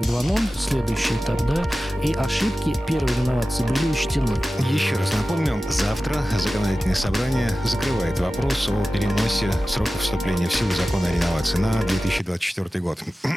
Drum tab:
CC |x---------------|----------------|----------------|----------------|
HH |x-x-xxx-x-xxx-o-|x-x-xxx-x-xxx-o-|x-x-xxx-x-xxx-o-|x-x-xxx-x-xxx-ox|
SD |----o---r--ro---|----o-------o---|----o---r--ro---|----o----r--o---|
BD |o--o------------|o--o------------|o--o------------|o--o------------|

CC |----------------|----------------|----------------|----------------|
HH |x-x-xxx-x-xxx-o-|x-x-xxx-x-xxx-o-|x-x-xxx-x-xxx-o-|x-x-xxx-x-xxx-ox|
SD |----o---r--ro---|----o-------o---|----o---r--ro---|----o-r--r--oooo|
BD |o--o------------|o--o------------|o--o------------|o--o---------o--|

CC |x---------------|
HH |x-x-xxx-x-xxx-o-|
SD |----o---r--ro---|
BD |o--o------------|